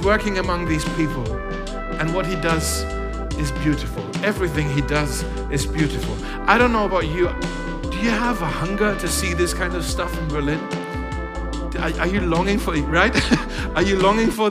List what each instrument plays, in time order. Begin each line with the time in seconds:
0.00 sub bass D1, tonewheel organ B2 G3, ambient pad G4 G5 E6, synth bell A4, kick, closed hi-hat
0.06 tonewheel organ E4, muted trumpet B4
0.26 synth bell B4
0.44 muted trumpet C5, kick, closed hi-hat
0.67 synth bell E4, kick
0.85 synth bell D4, snare, open hi-hat
1.10 snare
1.22 tonewheel organ G3, synth bell A4, kick, closed hi-hat
1.26 tonewheel organ B3, muted trumpet D5
1.31 tonewheel organ G4
1.49 synth bell B4, snare
1.67 muted trumpet E5, closed hi-hat
1.90 synth bell E4, snare
2.08 synth bell D4, closed hi-hat
2.33 snare
2.49 sub bass D2, synth bell A4, snare, closed hi-hat
2.72 synth bell B4
2.90 sub bass A1, closed hi-hat
3.13 synth bell E4, closed hi-hat
3.27 tonewheel organ G3, synth bell D4, kick, closed hi-hat
3.32 tonewheel organ B2, muted trumpet C5
3.36 tonewheel organ E4
3.56 snare
3.73 synth bell A4, closed hi-hat
3.96 synth bell B4, snare
4.13 muted trumpet B4, snare, closed hi-hat
4.37 synth bell E4, kick
4.51 tonewheel organ G3, synth bell D4, kick, closed hi-hat
4.55 tonewheel organ B3
4.59 tonewheel organ G4
4.78 sub bass A1, closed hi-hat
4.96 synth bell A4, closed hi-hat
5.19 synth bell B4, snare
5.37 closed hi-hat
5.60 synth bell D4, kick
5.78 synth bell G4, snare, open hi-hat
6.01 snare, open hi-hat
6.18 sub bass D1, tonewheel organ G3 B3, synth bell D4, muted trumpet G4, closed hi-hat
6.22 tonewheel organ E4
6.43 synth bell D4
6.56 tonewheel organ F3, ambient pad C4 D6
6.60 sub bass D1, tonewheel organ C4, synth bell D4, muted trumpet A4, kick, closed hi-hat, tabla na
6.65 tonewheel organ D4
6.83 tabla na
7.01 synth bell A4, muted trumpet B4, kick, closed hi-hat
7.24 synth bell C4, kick, tabla na
7.42 snare, open hi-hat, tabla na
7.64 synth bell E4, snare, tabla na
7.79 tonewheel organ F3
7.83 tonewheel organ C4, synth bell D4, muted trumpet C5, kick, closed hi-hat
7.88 tonewheel organ E4
8.06 snare, tabla na
8.23 synth bell A4, muted trumpet D5, closed hi-hat, tabla na
8.48 synth bell C4, snare, tabla na
8.65 closed hi-hat
8.88 synth bell E4, snare, tabla na
9.05 sub bass D2, synth bell D4, snare, closed hi-hat, tabla na
9.29 tabla na
9.47 sub bass A1, synth bell A4, closed hi-hat
9.70 synth bell C4, closed hi-hat, tabla na
9.85 tonewheel organ F3, kick, closed hi-hat, tabla na
9.89 tonewheel organ C4, muted trumpet C5
9.94 tonewheel organ D4
10.10 synth bell E4, snare, tabla na
10.30 synth bell D4, muted trumpet A4, closed hi-hat
10.51 snare, tabla na
10.70 synth bell A4, snare, closed hi-hat, tabla na
10.93 synth bell C4, kick, tabla na
11.08 tonewheel organ F3
11.12 tonewheel organ C4, kick, closed hi-hat
11.16 tonewheel organ E4
11.35 sub bass A1, synth bell E4, closed hi-hat, tabla na
11.52 synth bell D4, closed hi-hat, tabla na
11.75 snare, tabla na
11.94 synth bell A4, closed hi-hat
12.17 synth bell C4, kick, tabla na
12.35 snare, closed hi-hat, tabla na
12.58 synth bell E4, tabla na
12.76 sub bass C2, synth bell D4, muted trumpet A4, closed hi-hat
12.99 tabla na
13.13 sub bass D1, tonewheel organ G3, ambient pad G4 E5 B5, synth bell A4, kick, closed hi-hat, tabla na
13.18 tonewheel organ B3
13.22 tonewheel organ E4
13.40 synth bell B4, tabla na
13.58 muted trumpet B4, kick, closed hi-hat
13.81 synth bell E4, kick, tabla na
13.99 synth bell D4, snare, open hi-hat, tabla na
14.23 snare, tabla na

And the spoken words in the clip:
working among these people. And what he does is beautiful. Everything he does is beautiful. I don't know about you. Do you have a hunger to see this kind of stuff in Berlin? Are, you longing for it, right? are you longing for